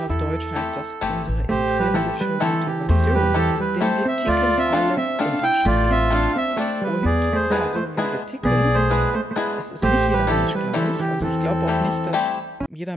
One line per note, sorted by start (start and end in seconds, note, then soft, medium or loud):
0.09 0.70 E2 medium
0.09 1.23 E4 medium
0.09 1.23 A4 medium
0.56 0.80 A3 medium
0.56 0.80 C4 soft
0.56 0.80 E4 medium
0.56 0.80 G4 medium
1.01 1.24 G1 medium
1.01 1.26 A3 medium
1.01 1.26 C4 medium
1.01 1.27 E4 medium
1.01 1.27 G4 medium
1.27 1.47 A1 medium
1.49 2.10 A1 medium
1.49 1.78 A3 medium
1.49 2.16 G4 medium
1.49 1.78 C5 loud
1.80 1.93 G3 medium
1.80 1.96 B4 medium
1.94 2.01 E3 medium
1.94 2.19 A3 medium
1.94 2.19 C4 medium
1.94 2.20 E4 medium
1.94 2.20 G4 medium
1.94 2.06 A4 medium
1.94 2.20 A4 medium
2.20 2.41 G3 medium
2.20 2.42 B4 medium
2.40 2.64 E3 medium
2.40 2.65 A3 medium
2.40 2.66 C4 medium
2.40 2.66 E4 medium
2.40 2.66 G4 medium
2.40 2.66 A4 medium
2.40 2.67 A4 medium
2.67 2.87 E3 medium
2.67 2.87 G4 medium
2.88 3.49 E2 loud
2.88 3.12 A3 medium
2.88 3.55 G4 medium
2.88 3.13 C5 medium
3.15 3.34 G3 medium
3.15 3.36 B4 loud
3.34 3.58 E3 medium
3.34 3.58 A3 medium
3.34 3.59 C4 medium
3.34 3.58 E4 medium
3.34 3.59 G4 medium
3.34 3.59 A4 medium
3.34 3.58 A4 loud
3.60 3.79 G3 medium
3.60 3.80 B4 medium
3.81 4.05 A3 medium
3.81 4.03 A3 medium
3.81 4.05 C4 medium
3.81 4.05 E4 medium
3.81 4.05 G4 medium
3.81 4.06 A4 medium
3.81 4.06 C5 medium
4.05 4.25 C4 medium
4.05 4.28 E5 loud
4.26 4.87 D2 medium
4.26 4.55 A3 medium
4.26 4.93 F4 medium
4.26 4.59 D5 loud
4.58 4.72 C4 medium
4.58 4.74 E5 loud
4.72 4.97 A3 medium
4.72 4.97 C4 medium
4.72 4.95 D4 medium
4.72 4.97 D4 medium
4.72 4.97 F4 medium
4.72 4.97 A4 medium
4.72 4.96 F5 loud
4.97 5.17 C4 medium
4.97 5.20 E5 medium
5.19 5.43 A3 medium
5.19 5.43 C4 medium
5.19 5.43 D4 medium
5.19 5.42 D4 medium
5.19 5.43 F4 medium
5.19 5.44 A4 medium
5.19 5.44 F5 medium
5.43 5.63 E4 medium
5.43 5.66 G5 loud
5.65 6.25 A1 loud
5.65 5.88 A3 medium
5.65 6.32 F4 medium
5.65 5.91 D5 medium
5.91 6.10 C4 medium
5.91 6.13 E5 loud
6.10 6.35 A3 medium
6.10 6.35 C4 medium
6.10 6.36 D4 medium
6.10 6.35 D4 medium
6.10 6.36 F4 medium
6.10 6.36 A4 medium
6.10 6.37 F5 loud
6.36 6.56 C4 medium
6.36 6.59 E5 loud
6.57 6.80 A3 medium
6.57 6.82 A3 medium
6.57 6.82 C4 medium
6.57 6.82 D4 medium
6.57 6.83 F4 medium
6.57 6.82 A4 medium
6.57 6.83 D5 medium
6.81 7.02 G3 medium
6.81 7.05 B4 medium
7.03 7.64 E2 medium
7.03 7.32 B3 medium
7.03 7.71 G#4 medium
7.03 7.36 D5 loud
7.33 7.48 A3 medium
7.33 7.51 C5 medium
7.50 7.73 G#3 medium
7.50 7.75 G#3 medium
7.50 7.75 B3 medium
7.50 7.75 D4 medium
7.50 7.76 E4 medium
7.50 7.76 G#4 medium
7.50 7.76 B4 medium
7.74 7.81 A3 medium
7.74 7.84 C5 medium
7.97 8.21 G#3 medium
7.97 8.20 G#3 medium
7.97 8.22 B3 medium
7.97 8.22 D4 medium
7.97 8.22 E4 medium
7.97 8.22 G#4 medium
7.97 8.19 B4 medium
8.43 9.03 B1 loud
8.43 8.73 B3 medium
8.43 9.10 G#4 medium
8.43 8.76 D5 loud
8.74 8.89 A3 medium
8.74 8.90 C5 loud
8.90 9.14 G#3 medium
8.90 9.14 B3 medium
8.90 9.15 D4 medium
8.90 9.14 E4 medium
8.90 9.15 G#4 medium
8.90 9.14 B4 medium
9.14 9.19 A3 medium
9.14 9.21 C5 medium
9.31 9.35 A3 medium
9.31 9.36 C5 soft
9.36 9.60 G#3 medium
9.36 9.58 G#3 medium
9.36 9.60 B3 medium
9.36 9.60 D4 medium
9.36 9.60 E4 medium
9.36 9.61 G#4 medium
9.36 9.58 B4 medium
9.82 10.42 A1 loud
9.82 10.11 A3 medium
9.82 10.48 G4 medium
9.82 10.14 C5 loud
10.14 10.28 G3 medium
10.14 10.29 B4 loud
10.27 10.51 E3 medium
10.27 10.52 G3 medium
10.27 10.52 A3 medium
10.27 10.52 C4 medium
10.27 10.53 E4 medium
10.27 10.52 G4 medium
10.27 10.54 A4 loud
10.55 10.74 G3 medium
10.55 10.76 B4 medium
10.73 10.98 E3 medium
10.73 10.98 G3 medium
10.73 10.98 A3 medium
10.73 10.98 C4 medium
10.73 10.98 E4 medium
10.73 10.98 G4 medium
10.73 11.00 A4 medium
11.00 11.19 E3 medium
11.00 11.19 G4 medium
11.20 11.81 E2 medium
11.20 12.10 E3 medium
11.20 12.10 C4 medium
11.20 12.10 A4 medium
11.67 11.92 G3 medium
11.67 11.92 A3 medium
11.67 11.92 C4 medium
11.67 11.92 E4 medium
11.67 11.92 G4 medium
12.13 12.38 G3 medium
12.13 12.38 A3 medium
12.13 12.38 C4 medium
12.13 12.38 E4 medium
12.13 12.38 G4 medium
12.60 12.66 A1 medium
12.60 12.66 C#4 medium
12.60 12.66 E4 medium